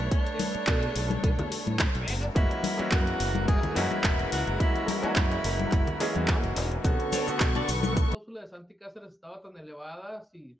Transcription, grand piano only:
0, 0, Header, 1, 2, 480
1, 0, Start_track
1, 0, Tempo, 560748
1, 100, Time_signature, 4, 2, 24, 8
1, 6974, End_track
2, 0, Start_track
2, 0, Title_t, "Grand piano"
2, 0, Program_c, 0, 0
2, 2013, Note_on_c, 0, 52, 79
2, 2015, Note_on_c, 0, 56, 75
2, 2017, Note_on_c, 0, 58, 72
2, 2020, Note_on_c, 0, 61, 70
2, 2023, Note_on_c, 0, 66, 86
2, 2355, Note_off_c, 0, 52, 0
2, 2356, Note_off_c, 0, 56, 0
2, 2357, Note_off_c, 0, 58, 0
2, 2358, Note_off_c, 0, 61, 0
2, 2360, Note_off_c, 0, 66, 0
2, 2379, Note_on_c, 0, 52, 80
2, 2383, Note_on_c, 0, 56, 75
2, 2388, Note_on_c, 0, 58, 75
2, 2391, Note_on_c, 0, 61, 77
2, 2396, Note_on_c, 0, 66, 89
2, 3188, Note_off_c, 0, 52, 0
2, 3190, Note_off_c, 0, 56, 0
2, 3193, Note_off_c, 0, 58, 0
2, 3194, Note_off_c, 0, 61, 0
2, 3197, Note_off_c, 0, 66, 0
2, 3212, Note_on_c, 0, 52, 95
2, 3217, Note_on_c, 0, 56, 85
2, 3220, Note_on_c, 0, 58, 89
2, 3225, Note_on_c, 0, 61, 85
2, 3229, Note_on_c, 0, 66, 106
2, 3910, Note_off_c, 0, 52, 0
2, 3912, Note_off_c, 0, 56, 0
2, 3914, Note_off_c, 0, 58, 0
2, 3916, Note_off_c, 0, 61, 0
2, 3918, Note_off_c, 0, 66, 0
2, 3936, Note_on_c, 0, 52, 78
2, 3937, Note_on_c, 0, 56, 71
2, 3941, Note_on_c, 0, 58, 71
2, 3942, Note_on_c, 0, 61, 71
2, 3944, Note_on_c, 0, 66, 85
2, 4276, Note_off_c, 0, 52, 0
2, 4277, Note_off_c, 0, 56, 0
2, 4279, Note_off_c, 0, 58, 0
2, 4279, Note_off_c, 0, 61, 0
2, 4280, Note_off_c, 0, 66, 0
2, 4302, Note_on_c, 0, 52, 82
2, 4306, Note_on_c, 0, 56, 74
2, 4310, Note_on_c, 0, 58, 75
2, 4314, Note_on_c, 0, 61, 75
2, 4319, Note_on_c, 0, 66, 89
2, 5110, Note_off_c, 0, 52, 0
2, 5112, Note_off_c, 0, 56, 0
2, 5114, Note_off_c, 0, 58, 0
2, 5116, Note_off_c, 0, 61, 0
2, 5118, Note_off_c, 0, 66, 0
2, 5137, Note_on_c, 0, 52, 90
2, 5138, Note_on_c, 0, 56, 80
2, 5141, Note_on_c, 0, 58, 82
2, 5142, Note_on_c, 0, 61, 81
2, 5144, Note_on_c, 0, 68, 101
2, 5237, Note_off_c, 0, 52, 0
2, 5237, Note_off_c, 0, 56, 0
2, 5239, Note_off_c, 0, 58, 0
2, 5239, Note_off_c, 0, 61, 0
2, 5241, Note_off_c, 0, 68, 0
2, 5260, Note_on_c, 0, 52, 77
2, 5264, Note_on_c, 0, 56, 70
2, 5269, Note_on_c, 0, 58, 71
2, 5274, Note_on_c, 0, 61, 69
2, 5277, Note_on_c, 0, 66, 85
2, 5829, Note_off_c, 0, 52, 0
2, 5831, Note_off_c, 0, 56, 0
2, 5833, Note_off_c, 0, 58, 0
2, 5836, Note_off_c, 0, 61, 0
2, 5837, Note_off_c, 0, 66, 0
2, 5856, Note_on_c, 0, 50, 79
2, 5859, Note_on_c, 0, 57, 72
2, 5860, Note_on_c, 0, 59, 72
2, 5863, Note_on_c, 0, 61, 69
2, 5864, Note_on_c, 0, 66, 88
2, 6196, Note_off_c, 0, 50, 0
2, 6198, Note_off_c, 0, 57, 0
2, 6198, Note_off_c, 0, 59, 0
2, 6200, Note_off_c, 0, 61, 0
2, 6200, Note_off_c, 0, 66, 0
2, 6220, Note_on_c, 0, 50, 81
2, 6224, Note_on_c, 0, 57, 75
2, 6230, Note_on_c, 0, 59, 75
2, 6237, Note_on_c, 0, 66, 92
2, 6974, Note_off_c, 0, 50, 0
2, 6974, Note_off_c, 0, 57, 0
2, 6974, Note_off_c, 0, 59, 0
2, 6974, Note_off_c, 0, 66, 0
2, 6974, End_track
0, 0, End_of_file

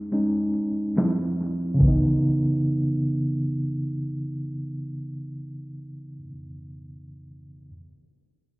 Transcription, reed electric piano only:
0, 0, Header, 1, 2, 480
1, 0, Start_track
1, 0, Key_signature, 4, "minor"
1, 0, Tempo, 845070
1, 1024, Time_signature, 4, 2, 24, 8
1, 4883, End_track
2, 0, Start_track
2, 0, Title_t, "Reed electric piano"
2, 0, Program_c, 0, 4
2, 0, Control_c, 0, 64, 127
2, 0, Note_on_c, 0, 56, 53
2, 0, Note_on_c, 0, 61, 46
2, 0, Note_on_c, 0, 63, 55
2, 0, Note_on_c, 0, 68, 91
2, 61, Note_off_c, 0, 56, 0
2, 64, Note_off_c, 0, 61, 0
2, 67, Note_on_c, 0, 56, 47
2, 68, Note_off_c, 0, 63, 0
2, 71, Note_on_c, 0, 61, 40
2, 75, Note_on_c, 0, 63, 51
2, 283, Note_off_c, 0, 56, 0
2, 285, Note_off_c, 0, 61, 0
2, 287, Note_off_c, 0, 63, 0
2, 521, Note_off_c, 0, 68, 0
2, 547, Note_on_c, 0, 53, 48
2, 549, Note_on_c, 0, 60, 47
2, 551, Control_c, 0, 64, 0
2, 552, Note_on_c, 0, 64, 52
2, 642, Control_c, 0, 64, 127
2, 989, Note_on_c, 0, 49, 74
2, 1003, Note_off_c, 0, 53, 0
2, 1004, Note_off_c, 0, 60, 0
2, 1005, Note_off_c, 0, 64, 0
2, 1011, Note_on_c, 0, 52, 71
2, 1033, Control_c, 0, 64, 0
2, 1040, Note_on_c, 0, 59, 64
2, 1065, Note_on_c, 0, 63, 77
2, 1146, Control_c, 0, 64, 127
2, 3506, Note_off_c, 0, 49, 0
2, 3529, Note_off_c, 0, 52, 0
2, 3557, Note_off_c, 0, 59, 0
2, 3582, Note_off_c, 0, 63, 0
2, 4372, Control_c, 0, 64, 0
2, 4883, End_track
0, 0, End_of_file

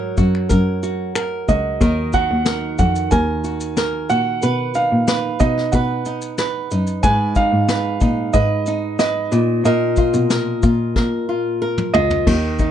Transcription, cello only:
0, 0, Header, 1, 2, 480
1, 0, Start_track
1, 0, Tempo, 653595
1, 1331, Time_signature, 4, 2, 24, 8
1, 9332, End_track
2, 0, Start_track
2, 0, Title_t, "Cello"
2, 0, Program_c, 0, 42
2, 0, Note_on_c, 0, 44, 78
2, 101, Note_off_c, 0, 44, 0
2, 129, Note_on_c, 0, 42, 89
2, 351, Note_off_c, 0, 42, 0
2, 374, Note_on_c, 0, 42, 90
2, 1063, Note_off_c, 0, 42, 0
2, 1090, Note_on_c, 0, 37, 84
2, 1312, Note_off_c, 0, 37, 0
2, 1330, Note_on_c, 0, 39, 107
2, 1662, Note_off_c, 0, 39, 0
2, 1694, Note_on_c, 0, 39, 86
2, 2024, Note_off_c, 0, 39, 0
2, 2053, Note_on_c, 0, 41, 84
2, 2273, Note_off_c, 0, 41, 0
2, 2292, Note_on_c, 0, 39, 96
2, 2982, Note_off_c, 0, 39, 0
2, 3010, Note_on_c, 0, 46, 77
2, 3231, Note_off_c, 0, 46, 0
2, 3252, Note_on_c, 0, 47, 88
2, 3583, Note_off_c, 0, 47, 0
2, 3611, Note_on_c, 0, 46, 86
2, 3942, Note_off_c, 0, 46, 0
2, 3968, Note_on_c, 0, 47, 95
2, 4190, Note_off_c, 0, 47, 0
2, 4209, Note_on_c, 0, 47, 98
2, 4900, Note_off_c, 0, 47, 0
2, 4930, Note_on_c, 0, 42, 78
2, 5151, Note_off_c, 0, 42, 0
2, 5169, Note_on_c, 0, 44, 92
2, 5501, Note_off_c, 0, 44, 0
2, 5524, Note_on_c, 0, 44, 88
2, 5858, Note_off_c, 0, 44, 0
2, 5887, Note_on_c, 0, 46, 84
2, 6110, Note_off_c, 0, 46, 0
2, 6126, Note_on_c, 0, 44, 97
2, 6839, Note_off_c, 0, 44, 0
2, 6843, Note_on_c, 0, 46, 95
2, 7067, Note_off_c, 0, 46, 0
2, 7082, Note_on_c, 0, 46, 97
2, 7416, Note_off_c, 0, 46, 0
2, 7445, Note_on_c, 0, 47, 86
2, 7778, Note_off_c, 0, 47, 0
2, 7810, Note_on_c, 0, 46, 98
2, 8030, Note_off_c, 0, 46, 0
2, 8049, Note_on_c, 0, 46, 89
2, 8739, Note_off_c, 0, 46, 0
2, 8767, Note_on_c, 0, 37, 93
2, 8988, Note_off_c, 0, 37, 0
2, 9011, Note_on_c, 0, 39, 105
2, 9332, Note_off_c, 0, 39, 0
2, 9332, End_track
0, 0, End_of_file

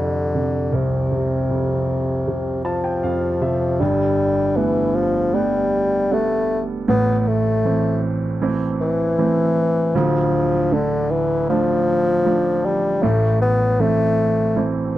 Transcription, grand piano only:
0, 0, Header, 1, 2, 480
1, 0, Start_track
1, 0, Tempo, 769231
1, 452, Time_signature, 4, 2, 24, 8
1, 9346, End_track
2, 0, Start_track
2, 0, Title_t, "Grand piano"
2, 0, Program_c, 0, 0
2, 0, Control_c, 0, 64, 127
2, 0, Note_on_c, 0, 41, 46
2, 0, Note_on_c, 0, 48, 49
2, 208, Note_off_c, 0, 48, 0
2, 217, Note_on_c, 0, 48, 43
2, 451, Note_on_c, 0, 36, 55
2, 687, Note_off_c, 0, 48, 0
2, 697, Note_on_c, 0, 48, 40
2, 908, Note_off_c, 0, 41, 0
2, 939, Note_on_c, 0, 41, 43
2, 1410, Note_off_c, 0, 48, 0
2, 1419, Note_on_c, 0, 48, 44
2, 1652, Note_on_c, 0, 81, 56
2, 1764, Note_off_c, 0, 81, 0
2, 1772, Note_on_c, 0, 79, 51
2, 1871, Note_off_c, 0, 41, 0
2, 1884, Note_off_c, 0, 79, 0
2, 1893, Note_on_c, 0, 77, 58
2, 1895, Note_on_c, 0, 41, 45
2, 2116, Note_off_c, 0, 77, 0
2, 2120, Note_off_c, 0, 48, 0
2, 2130, Note_on_c, 0, 48, 45
2, 2133, Note_on_c, 0, 76, 51
2, 2347, Note_off_c, 0, 36, 0
2, 2356, Note_off_c, 0, 76, 0
2, 2359, Note_off_c, 0, 41, 0
2, 2364, Note_off_c, 0, 48, 0
2, 2371, Note_on_c, 0, 31, 58
2, 2373, Note_on_c, 0, 43, 64
2, 2381, Control_c, 0, 64, 0
2, 2491, Control_c, 0, 64, 127
2, 2847, Note_on_c, 0, 55, 48
2, 2850, Note_on_c, 0, 57, 41
2, 2851, Note_on_c, 0, 59, 50
2, 3315, Note_off_c, 0, 55, 0
2, 3317, Note_off_c, 0, 57, 0
2, 3317, Note_off_c, 0, 59, 0
2, 3329, Note_on_c, 0, 55, 50
2, 3330, Note_on_c, 0, 57, 43
2, 3333, Note_on_c, 0, 59, 56
2, 3796, Note_off_c, 0, 55, 0
2, 3796, Note_off_c, 0, 57, 0
2, 3798, Note_off_c, 0, 59, 0
2, 3815, Note_on_c, 0, 55, 51
2, 3816, Note_on_c, 0, 57, 44
2, 3819, Note_on_c, 0, 59, 55
2, 4267, Note_off_c, 0, 31, 0
2, 4268, Note_off_c, 0, 43, 0
2, 4279, Note_off_c, 0, 55, 0
2, 4280, Note_off_c, 0, 57, 0
2, 4281, Note_off_c, 0, 59, 0
2, 4295, Note_on_c, 0, 45, 72
2, 4297, Note_on_c, 0, 33, 59
2, 4301, Control_c, 0, 64, 0
2, 4426, Control_c, 0, 64, 127
2, 4774, Note_on_c, 0, 52, 47
2, 4775, Note_on_c, 0, 57, 42
2, 4779, Note_on_c, 0, 60, 54
2, 5239, Note_off_c, 0, 52, 0
2, 5239, Note_off_c, 0, 57, 0
2, 5241, Note_off_c, 0, 60, 0
2, 5251, Note_on_c, 0, 52, 53
2, 5256, Note_on_c, 0, 57, 44
2, 5259, Note_on_c, 0, 60, 54
2, 5717, Note_off_c, 0, 52, 0
2, 5720, Note_off_c, 0, 57, 0
2, 5721, Note_off_c, 0, 60, 0
2, 5731, Note_on_c, 0, 52, 50
2, 5735, Note_on_c, 0, 57, 47
2, 5736, Note_on_c, 0, 60, 54
2, 6188, Note_off_c, 0, 45, 0
2, 6190, Note_off_c, 0, 33, 0
2, 6197, Note_off_c, 0, 52, 0
2, 6199, Note_off_c, 0, 57, 0
2, 6200, Note_off_c, 0, 60, 0
2, 6210, Note_on_c, 0, 26, 65
2, 6210, Note_on_c, 0, 38, 74
2, 6220, Control_c, 0, 64, 0
2, 6319, Control_c, 0, 64, 127
2, 6688, Note_on_c, 0, 50, 48
2, 6689, Note_on_c, 0, 57, 43
2, 6693, Note_on_c, 0, 62, 51
2, 7156, Note_off_c, 0, 50, 0
2, 7156, Note_off_c, 0, 57, 0
2, 7158, Note_off_c, 0, 62, 0
2, 7173, Note_on_c, 0, 53, 49
2, 7174, Note_on_c, 0, 57, 45
2, 7176, Note_on_c, 0, 62, 57
2, 7636, Note_off_c, 0, 53, 0
2, 7638, Note_off_c, 0, 57, 0
2, 7640, Note_off_c, 0, 62, 0
2, 7646, Note_on_c, 0, 53, 50
2, 7648, Note_on_c, 0, 57, 45
2, 7650, Note_on_c, 0, 62, 52
2, 8106, Note_off_c, 0, 26, 0
2, 8106, Note_off_c, 0, 38, 0
2, 8114, Note_off_c, 0, 53, 0
2, 8115, Note_off_c, 0, 57, 0
2, 8117, Note_off_c, 0, 62, 0
2, 8130, Note_on_c, 0, 45, 73
2, 8132, Note_on_c, 0, 33, 62
2, 8139, Control_c, 0, 64, 0
2, 8252, Control_c, 0, 64, 127
2, 8608, Note_on_c, 0, 52, 45
2, 8610, Note_on_c, 0, 57, 43
2, 8615, Note_on_c, 0, 60, 53
2, 9076, Note_off_c, 0, 52, 0
2, 9076, Note_off_c, 0, 57, 0
2, 9079, Note_off_c, 0, 60, 0
2, 9086, Note_on_c, 0, 52, 50
2, 9089, Note_on_c, 0, 57, 43
2, 9093, Note_on_c, 0, 60, 54
2, 9346, Note_off_c, 0, 33, 0
2, 9346, Note_off_c, 0, 45, 0
2, 9346, Note_off_c, 0, 52, 0
2, 9346, Note_off_c, 0, 57, 0
2, 9346, Note_off_c, 0, 60, 0
2, 9346, End_track
0, 0, End_of_file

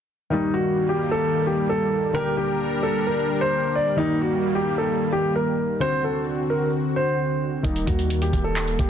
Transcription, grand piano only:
0, 0, Header, 1, 2, 480
1, 0, Start_track
1, 0, Tempo, 458015
1, 332, Time_signature, 4, 2, 24, 8
1, 9317, End_track
2, 0, Start_track
2, 0, Title_t, "Grand piano"
2, 0, Program_c, 0, 0
2, 329, Note_on_c, 0, 63, 79
2, 533, Note_off_c, 0, 63, 0
2, 564, Note_on_c, 0, 66, 81
2, 906, Note_off_c, 0, 66, 0
2, 932, Note_on_c, 0, 67, 75
2, 1135, Note_off_c, 0, 67, 0
2, 1168, Note_on_c, 0, 69, 88
2, 1508, Note_off_c, 0, 69, 0
2, 1536, Note_on_c, 0, 67, 74
2, 1737, Note_off_c, 0, 67, 0
2, 1775, Note_on_c, 0, 69, 80
2, 2225, Note_off_c, 0, 69, 0
2, 2250, Note_on_c, 0, 70, 114
2, 2454, Note_off_c, 0, 70, 0
2, 2485, Note_on_c, 0, 67, 80
2, 2691, Note_off_c, 0, 67, 0
2, 2965, Note_on_c, 0, 69, 85
2, 3171, Note_off_c, 0, 69, 0
2, 3212, Note_on_c, 0, 70, 71
2, 3550, Note_off_c, 0, 70, 0
2, 3574, Note_on_c, 0, 72, 87
2, 3912, Note_off_c, 0, 72, 0
2, 3934, Note_on_c, 0, 74, 78
2, 4137, Note_off_c, 0, 74, 0
2, 4168, Note_on_c, 0, 63, 90
2, 4373, Note_off_c, 0, 63, 0
2, 4416, Note_on_c, 0, 66, 80
2, 4752, Note_off_c, 0, 66, 0
2, 4769, Note_on_c, 0, 67, 79
2, 4973, Note_off_c, 0, 67, 0
2, 5009, Note_on_c, 0, 69, 78
2, 5349, Note_off_c, 0, 69, 0
2, 5370, Note_on_c, 0, 67, 83
2, 5574, Note_off_c, 0, 67, 0
2, 5612, Note_on_c, 0, 70, 81
2, 6063, Note_off_c, 0, 70, 0
2, 6090, Note_on_c, 0, 72, 105
2, 6294, Note_off_c, 0, 72, 0
2, 6333, Note_on_c, 0, 69, 77
2, 6536, Note_off_c, 0, 69, 0
2, 6811, Note_on_c, 0, 70, 73
2, 7015, Note_off_c, 0, 70, 0
2, 7297, Note_on_c, 0, 72, 77
2, 7972, Note_off_c, 0, 72, 0
2, 8008, Note_on_c, 0, 63, 76
2, 8213, Note_off_c, 0, 63, 0
2, 8243, Note_on_c, 0, 66, 78
2, 8586, Note_off_c, 0, 66, 0
2, 8613, Note_on_c, 0, 67, 72
2, 8816, Note_off_c, 0, 67, 0
2, 8848, Note_on_c, 0, 69, 88
2, 9188, Note_off_c, 0, 69, 0
2, 9217, Note_on_c, 0, 67, 72
2, 9317, Note_off_c, 0, 67, 0
2, 9317, End_track
0, 0, End_of_file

